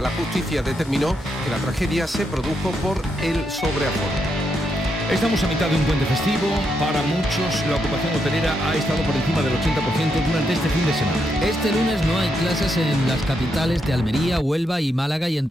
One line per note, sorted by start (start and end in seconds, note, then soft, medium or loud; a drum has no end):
0.05 0.25 A1 medium
0.05 0.35 A2 medium
0.05 0.35 E3 loud
0.05 0.35 A3 loud
0.05 kick medium
0.05 open hi-hat medium
0.35 0.46 G1 loud
0.35 0.49 A2 medium
0.35 0.50 E3 medium
0.35 snare loud
0.35 open hi-hat medium
0.51 0.61 A1 medium
0.58 kick medium
0.65 0.75 E2 medium
0.65 0.79 A2 medium
0.65 0.80 E3 medium
0.65 kick loud
0.65 open hi-hat medium
0.81 0.90 A1 medium
0.95 1.05 A1 loud
0.95 1.09 A2 medium
0.95 1.09 E3 medium
0.95 snare loud
0.95 open hi-hat medium
1.10 1.20 C2 medium
1.10 kick loud
1.25 1.35 C2 loud
1.25 1.54 C3 loud
1.25 1.54 G3 loud
1.25 1.55 C4 loud
1.25 open hi-hat medium
1.39 1.49 A1 loud
1.52 1.63 C2 loud
1.52 1.68 C3 medium
1.52 1.69 G3 medium
1.52 snare loud
1.52 open hi-hat medium
1.67 1.78 G1 medium
1.77 kick medium
1.84 2.05 C2 loud
1.84 1.98 C3 medium
1.84 1.99 G3 medium
1.84 kick medium
1.84 open hi-hat medium
2.14 2.24 C2 loud
2.14 2.28 C3 medium
2.14 2.29 G3 medium
2.14 snare loud
2.14 open hi-hat medium
2.28 2.38 A1 medium
2.37 kick medium
2.43 2.64 G1 loud
2.43 2.73 G2 medium
2.43 2.74 D3 loud
2.43 2.74 G3 loud
2.43 kick medium
2.43 open hi-hat medium
2.73 2.83 E1 loud
2.73 2.88 G2 medium
2.73 2.89 D3 medium
2.73 snare loud
2.73 open hi-hat medium
2.88 2.99 G1 medium
2.96 kick medium
3.04 3.15 D2 medium
3.04 3.19 G2 medium
3.04 3.19 D3 medium
3.04 kick medium
3.04 open hi-hat medium
3.18 3.29 G1 medium
3.18 3.55 D4 medium
3.18 3.56 D5 medium
3.35 kick loud
3.35 crash medium
3.58 3.65 F#5 medium
3.63 3.75 G1 medium
3.63 4.68 G2 medium
3.63 4.09 G2 medium
3.63 4.69 D3 medium
3.63 4.69 G3 medium
3.63 4.68 B3 medium
3.63 kick loud
3.63 crash loud
3.63 crash medium
3.67 4.10 D3 loud
3.67 4.09 G3 loud
3.67 4.85 B3 medium
3.67 4.67 D4 loud
3.67 4.85 D4 loud
3.67 3.94 G4 medium
3.67 3.97 G5 medium
3.80 3.91 G1 medium
3.80 crash medium
3.95 4.05 G1 loud
3.95 4.24 E4 medium
3.95 4.27 E5 medium
3.95 snare loud
3.95 crash medium
4.10 4.20 G1 medium
4.10 4.86 G2 medium
4.10 4.84 D3 medium
4.10 4.84 G3 medium
4.10 crash medium
4.17 kick medium
4.24 4.45 G1 medium
4.24 4.55 D4 medium
4.24 kick loud
4.24 crash medium
4.28 4.55 D5 medium
4.40 crash medium
4.54 4.65 G1 medium
4.54 4.70 D4 medium
4.54 4.70 D5 medium
4.54 snare loud
4.54 crash medium
4.68 4.80 G1 medium
4.68 4.84 D3 medium
4.68 4.85 G3 medium
4.68 4.84 B3 medium
4.68 4.83 D4 medium
4.68 crash medium
4.72 4.83 G2 medium
4.72 5.57 E4 medium
4.72 5.64 E5 medium
4.83 4.95 A1 loud
4.83 5.88 A2 medium
4.83 5.29 A2 loud
4.83 5.87 E3 medium
4.83 5.29 E3 loud
4.83 5.89 A3 loud
4.83 5.28 A3 loud
4.83 5.90 C#4 medium
4.83 5.90 E4 loud
4.83 kick loud
4.83 crash medium
4.87 5.90 C#4 loud
4.87 5.90 E4 loud
5.00 5.10 A1 medium
5.00 crash medium
5.15 5.25 A1 loud
5.15 snare loud
5.15 crash loud
5.28 5.40 A1 medium
5.28 5.90 A2 medium
5.28 5.89 E3 medium
5.28 5.92 A3 medium
5.28 crash medium
5.37 kick medium
5.45 5.65 A1 loud
5.45 kick medium
5.45 crash medium
5.60 6.03 C#4 medium
5.60 6.07 C#5 medium
5.60 crash medium
5.75 5.85 A1 loud
5.75 snare loud
5.75 crash medium
5.88 6.00 D2 medium
5.88 6.91 D3 medium
5.88 6.34 D3 medium
5.88 6.92 A3 loud
5.88 6.36 A3 loud
5.88 6.93 D4 loud
5.88 kick loud
5.88 crash medium
5.92 6.35 D4 loud
5.92 7.10 F#4 loud
5.92 6.95 F#4 loud
6.03 6.14 D2 loud
6.03 crash medium
6.09 6.35 F#4 medium
6.09 6.36 F#5 loud
6.19 6.29 D2 loud
6.19 crash medium
6.35 6.45 D2 loud
6.35 7.09 D3 medium
6.35 7.10 A3 medium
6.35 6.63 D4 medium
6.35 7.10 D4 medium
6.35 6.66 D5 medium
6.35 snare loud
6.35 crash loud
6.49 6.60 D2 medium
6.49 crash medium
6.57 kick loud
6.64 6.84 D2 loud
6.64 6.93 F#4 medium
6.64 6.96 F#5 medium
6.64 kick loud
6.64 crash medium
6.79 crash medium
6.92 7.05 D2 medium
6.92 7.08 D3 medium
6.92 7.08 A3 loud
6.92 7.09 D4 medium
6.92 7.10 F#4 loud
6.92 snare loud
6.92 crash medium
6.97 7.10 D5 medium
7.09 7.19 D2 medium
7.09 7.96 E4 medium
7.09 8.00 E5 loud
7.09 crash medium
7.23 7.34 A1 loud
7.23 8.28 A2 medium
7.23 7.68 A2 loud
7.23 8.28 E3 medium
7.23 7.69 E3 loud
7.23 8.28 A3 loud
7.23 7.69 A3 loud
7.23 8.44 C#4 loud
7.23 8.27 C#4 medium
7.23 8.26 E4 medium
7.23 kick loud
7.23 crash medium
7.27 8.45 E4 medium
7.39 7.50 A1 medium
7.39 crash medium
7.53 7.64 A1 loud
7.53 snare loud
7.53 crash medium
7.69 7.79 A1 medium
7.69 8.45 A2 medium
7.69 8.44 E3 medium
7.69 8.44 A3 medium
7.69 crash medium
7.76 kick medium
7.84 8.05 A1 loud
7.84 kick loud
7.84 crash medium
7.99 8.42 E4 medium
7.99 8.47 E5 loud
7.99 crash medium
8.14 8.25 A1 medium
8.14 snare loud
8.14 crash medium
8.27 8.40 A1 medium
8.27 8.41 A2 medium
8.27 8.43 E3 medium
8.27 8.43 A3 medium
8.27 8.43 C#4 medium
8.27 8.42 E4 medium
8.27 crash medium
8.41 8.55 G1 loud
8.41 9.47 G2 medium
8.41 8.88 G2 loud
8.41 9.48 D3 medium
8.41 9.48 G3 medium
8.41 9.49 B3 medium
8.41 kick loud
8.41 crash medium
8.45 8.89 D3 loud
8.45 8.88 G3 loud
8.45 9.65 B3 medium
8.45 9.47 D4 loud
8.45 9.66 D4 loud
8.45 8.74 G4 medium
8.45 8.74 G5 loud
8.59 8.70 G1 medium
8.59 crash medium
8.73 8.84 G1 loud
8.73 snare loud
8.73 crash loud
8.80 9.05 E4 medium
8.80 9.05 E5 medium
8.87 8.98 G1 medium
8.87 9.64 D3 medium
8.87 9.64 G3 medium
8.87 crash medium
8.92 9.65 G2 medium
8.97 kick loud
9.05 9.25 G1 loud
9.05 9.20 D4 medium
9.05 kick loud
9.05 crash medium
9.10 9.24 D5 medium
9.20 9.63 E4 medium
9.20 9.68 E5 loud
9.20 crash medium
9.33 9.44 G1 loud
9.33 snare loud
9.33 crash medium
9.48 9.60 G#1 medium
9.48 9.65 D3 medium
9.48 9.64 G3 medium
9.48 9.64 B3 medium
9.48 9.63 D4 medium
9.48 crash medium
9.53 9.64 G2 medium
9.64 9.75 A1 loud
9.64 10.69 A2 medium
9.64 10.09 A2 loud
9.64 10.68 E3 medium
9.64 10.10 E3 loud
9.64 10.69 A3 medium
9.64 10.69 C#4 medium
9.64 10.70 C#4 medium
9.64 10.70 E4 medium
9.64 10.70 E4 loud
9.64 9.93 A4 medium
9.64 9.93 A5 loud
9.64 kick loud
9.64 crash medium
9.68 10.11 A3 loud
9.80 9.90 A1 loud
9.80 crash medium
9.94 10.04 A1 loud
9.94 10.23 F#4 medium
9.94 snare loud
9.94 crash medium
9.98 10.26 F#5 loud
10.10 10.20 A1 medium
10.10 10.71 E3 medium
10.10 10.71 A3 medium
10.10 crash medium
10.15 10.69 A2 medium
10.15 kick medium
10.25 10.45 A1 medium
10.25 10.39 E4 medium
10.25 10.41 E5 loud
10.25 kick medium
10.25 crash medium
10.41 10.83 C#4 medium
10.41 10.88 C#5 loud
10.41 crash medium
10.55 10.66 C#2 loud
10.55 snare loud
10.55 crash medium
10.68 10.80 D2 medium
10.68 11.70 D3 loud
10.68 11.13 D3 medium
10.68 11.72 A3 medium
10.68 11.16 A3 loud
10.68 11.73 D4 loud
10.68 11.15 D4 loud
10.68 11.74 F#4 loud
10.68 kick loud
10.68 crash loud
10.72 11.90 F#4 loud
10.83 10.94 D2 loud
10.83 crash medium
10.87 11.07 F#4 medium
10.87 11.10 F#5 loud
11.00 11.10 D2 loud
11.00 crash medium
11.11 11.24 D2 loud
11.11 11.88 D3 medium
11.11 11.30 E4 medium
11.11 11.32 E5 loud
11.11 crash loud
11.15 11.89 A3 medium
11.15 11.90 D4 medium
11.15 snare loud
11.29 11.39 D2 medium
11.29 crash medium
11.33 11.46 F#4 medium
11.33 11.47 F#5 medium
11.33 kick medium
11.43 11.64 D2 loud
11.43 11.73 D4 medium
11.43 11.76 D5 medium
11.43 kick loud
11.43 crash medium
11.58 crash medium
11.71 11.84 D2 medium
11.71 11.87 D3 medium
11.71 11.88 A3 medium
11.71 11.88 D4 medium
11.71 11.89 F#4 medium
11.71 11.89 F#4 loud
11.71 snare loud
11.71 crash medium
11.76 11.90 F#5 loud
11.87 11.99 B1 medium
11.87 12.91 E4 medium
11.87 12.95 E5 medium
11.87 crash medium
12.02 12.13 A1 loud
12.02 13.07 A2 medium
12.02 12.48 A2 loud
12.02 13.08 E3 loud
12.02 12.49 E3 loud
12.02 13.07 A3 loud
12.02 13.06 C#4 medium
12.02 13.24 C#4 loud
12.02 13.04 E4 loud
12.02 13.24 E4 medium
12.02 kick loud
12.02 snare medium
12.06 12.47 A3 loud
12.19 12.29 A1 loud
12.33 12.44 A1 loud
12.33 snare medium
12.48 12.59 A1 medium
12.48 13.23 A2 medium
12.48 13.23 E3 medium
12.48 13.23 A3 medium
12.48 snare medium
12.63 12.84 A1 medium
12.63 kick loud
12.63 snare medium
12.92 13.04 A1 loud
12.92 snare loud
13.06 13.19 A1 medium
13.06 13.24 A2 medium
13.06 13.23 E3 medium
13.06 13.23 A3 medium
13.06 13.23 C#4 medium
13.06 13.22 E4 medium
13.06 snare loud
13.22 13.34 E1 loud
13.22 13.53 E2 medium
13.22 13.53 B2 medium
13.22 13.54 E3 loud
13.22 13.52 G#3 medium
13.22 13.54 B3 medium
13.22 kick loud
13.22 floor tom medium
13.22 crash medium
13.37 13.48 D2 medium
13.37 floor tom medium
13.53 13.63 E1 medium
13.53 13.69 E2 medium
13.53 13.69 B2 medium
13.53 13.67 E3 medium
13.53 13.68 G#3 medium
13.53 snare loud
13.53 floor tom medium
13.67 13.78 B1 medium
13.67 floor tom medium
13.76 kick medium
13.83 14.04 E1 medium
13.83 13.98 E2 medium
13.83 13.99 B2 medium
13.83 13.98 E3 medium
13.83 13.98 G#3 medium
13.83 kick loud
13.83 floor tom medium
13.99 floor tom medium
14.14 14.24 E1 medium
14.14 14.29 E2 medium
14.14 14.29 B2 medium
14.14 14.28 E3 medium
14.14 14.28 G#3 medium
14.14 snare loud
14.14 floor tom medium
14.29 14.40 B1 medium
14.29 floor tom medium
14.37 kick medium